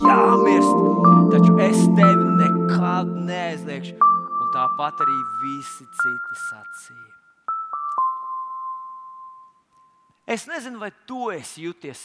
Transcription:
0.05 F3 A3 C4 E4 A4 C6
1.04 D6
2.03 E6
4.01 D6
5.00 E6
5.99 F6
7.48 E6
7.73 D6
7.98 C6

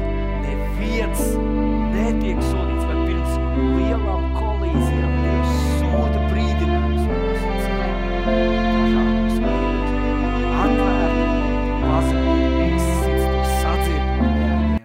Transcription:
Already playing: G1 G2 G3 D4 E4 A4 B4
0.36 D4
0.76 E4
1.17 A3 B3 D4 A4
2.35 C2 B3 E4 G4 E5
3.54 C4 E4 G4
4.71 D2 F3 B3 F4 A4 D5
5.13 E4
5.53 D4
5.91 A3 F4 D5
7.08 F1 F2 G3 A4 C5 E5
7.48 G4
7.86 F4
8.25 A3 C5 E5
9.42 G1 G2 B3 D4 E4 A4 B4
9.82 D4
10.23 F4
10.61 A3 D4 G4 B4
11.01 E4
11.41 D4
11.81 C2 C4 E4 G4 C5
12.61 F3
13.00 G3 E4 G4 C5
14.18 D2 F3 A3 D4 F4 A4
14.61 E4

